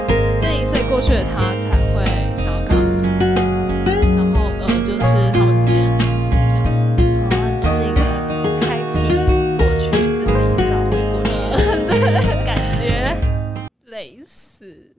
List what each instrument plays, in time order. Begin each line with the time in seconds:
Already playing: harmonium G#3 A#3 C4, steel-string acoustic guitar A#3 D#4, upright piano A#3 G#4 C5
0.08 upright bass G#1, steel-string acoustic guitar G#3, nylon-string guitar A#4, shaker
0.42 steel-string acoustic guitar D#4, nylon-string guitar C5, shaker
0.58 shaker
0.75 steel-string acoustic guitar A#4, snare, shaker
1.06 upright bass G#1, steel-string acoustic guitar D#4, kick, shaker
1.39 upright bass G#2, steel-string acoustic guitar A#4, nylon-string guitar C5, shaker
1.72 upright bass G#1, steel-string acoustic guitar D#4, kick, shaker
1.89 shaker
2.05 steel-string acoustic guitar C4, snare, shaker
2.37 upright bass F1, steel-string acoustic guitar D#4, shaker
2.55 shaker
2.69 upright bass F#1, steel-string acoustic guitar F#3, upright piano F#3 G#3 A#4, harmonium F#3, nylon-string guitar F4, kick, shaker
3.04 steel-string acoustic guitar C#4, shaker
3.20 nylon-string guitar F#4, shaker
3.36 steel-string acoustic guitar G#4, snare, shaker
3.69 upright bass F#1, steel-string acoustic guitar C#4, shaker
3.86 nylon-string guitar G#4
4.02 upright bass F#2, steel-string acoustic guitar G#4, kick, shaker
4.35 upright bass F#1, steel-string acoustic guitar C#4, kick, shaker
4.68 steel-string acoustic guitar A#3, snare, shaker
4.88 nylon-string guitar F#4
4.99 upright bass A#1, steel-string acoustic guitar A#2, harmonium C#3, upright piano A#3 G#4, shaker
5.03 upright piano C#5
5.17 shaker
5.33 upright bass A#1, steel-string acoustic guitar A#2, nylon-string guitar F4, shaker
5.66 steel-string acoustic guitar C#4, nylon-string guitar F4, shaker
6.00 steel-string acoustic guitar F4, snare, shaker
6.32 upright bass A#1, steel-string acoustic guitar C#4, kick, shaker
6.49 shaker
6.64 upright bass A#2, nylon-string guitar D#4, shaker
6.98 upright bass A#1, steel-string acoustic guitar C#4, nylon-string guitar F4, kick, snare, shaker
7.14 shaker
7.30 steel-string acoustic guitar G#3, nylon-string guitar F#4, snare, shaker
7.62 upright bass D#2, harmonium D#3 A#3 F#4, steel-string acoustic guitar D#3, upright piano A#3 F#4 D#5, shaker
7.96 steel-string acoustic guitar D#3, nylon-string guitar D#4, kick, shaker
8.29 steel-string acoustic guitar D#4, shaker
8.44 nylon-string guitar G#4
8.62 steel-string acoustic guitar F#4, snare, shaker
8.94 upright bass D#2, steel-string acoustic guitar D#4, shaker
9.10 nylon-string guitar F#4, shaker
9.27 upright bass D#3, steel-string acoustic guitar F#4, kick, shaker
9.59 upright bass D#2, steel-string acoustic guitar D#4, nylon-string guitar A#4, kick, snare, shaker
9.76 shaker
9.93 steel-string acoustic guitar A#3, nylon-string guitar G#4, snare, shaker
10.25 upright bass G#1, harmonium G#3 C4, steel-string acoustic guitar G#3, upright piano A#3 G#4, shaker
10.29 upright piano B4
10.35 upright piano C5
10.42 shaker
10.58 upright bass G#1, steel-string acoustic guitar G#3, nylon-string guitar F#4, shaker
10.92 steel-string acoustic guitar D#4, nylon-string guitar G#4, shaker
11.25 steel-string acoustic guitar A#4, snare, shaker
11.57 upright bass G#1, steel-string acoustic guitar D#4, nylon-string guitar G#4, kick, shaker
11.74 shaker
11.90 upright bass G#2, steel-string acoustic guitar A#4, nylon-string guitar A#4, snare
12.23 upright bass G#1, steel-string acoustic guitar D#4, high tom
12.56 steel-string acoustic guitar C4, mid tom
12.73 mid tom
12.89 upright bass F#1, steel-string acoustic guitar D#4, floor tom
13.06 floor tom
13.22 steel-string acoustic guitar G#2, kick, shaker
13.55 steel-string acoustic guitar C4, shaker